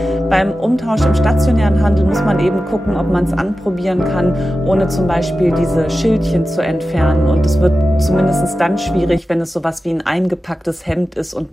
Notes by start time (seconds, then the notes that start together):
Already playing: A1 E3 D4 G4 B4 E5
0.96 D2 D3 D4 E4 C5
1.01 E5
1.06 F4
2.06 G3 D4
2.11 G1 A4 B4
2.16 F5
2.86 A1
3.96 F1 F3 C4 D4 G4 A4 D5
4.00 E5
4.71 F1 F3 D#4 G4 G#4
4.76 F5
5.10 G#1 D#5
5.43 E3 D4
5.48 E1 G4 B4 D5
5.53 E5
5.86 A1
6.26 A4
6.62 B4
6.95 D2 D3 D4 F4 C5
7.00 E5
7.30 E5
7.36 D5
7.74 E5
8.06 G3 D4
8.11 G1 A4 B4 F5
8.16 F5
8.86 A1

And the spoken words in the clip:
Beim Umtausch im stationären Handel muss man eben gucken, ob man es anprobieren kann, ohne zum Beispiel diese Schildchen zu entfernen. Und es wird zumindest dann schwierig, wenn es sowas wie ein eingepacktes Hemd ist und